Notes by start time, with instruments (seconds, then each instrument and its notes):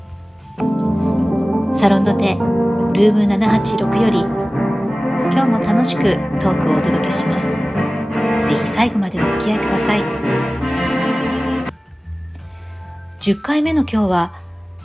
0.60 string section F2 D3 G3 A3 C4, clean electric guitar A3 A4
1.32 clean electric guitar G3 G4
1.53 clean electric guitar A3 A4
1.67 clean electric guitar C4 C5
2.02 string section G2 D3 F3 A3 A#3
2.40 string section G2 D3 F3 G3 A#3, clean electric guitar A#3 A#4
3.46 string section C2 A#2 D3 E3 G3, clean electric guitar A3 A4
3.79 string section C2 D3 E3 G3 A#3, clean electric guitar G3 G4
4.51 string section C2 D3 E3 G3 A#3
4.87 string section D3 F3 A3 C4
5.24 clean electric guitar F3 F4
5.61 clean electric guitar F3 F4
5.95 string section D3 F3 A3 C4
6.31 string section F2 D3 G3 A3 C4
7.73 string section G2 D3 F3 A3 A#3
8.12 string section G2 D3 F3 A3 A#3
9.17 string section C2 D3 E3 G3 A#3
9.51 string section C2 D3 E3 G3 A#3
10.22 string section C2 D3 E3 G3 A#3
10.59 string section D3 F3 A3 C4
11.66 string section D3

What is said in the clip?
サロンドテ ルーム786より 今日も楽しくトークをお届けします。ぜひ最後までお付き合いください。10回目の今日は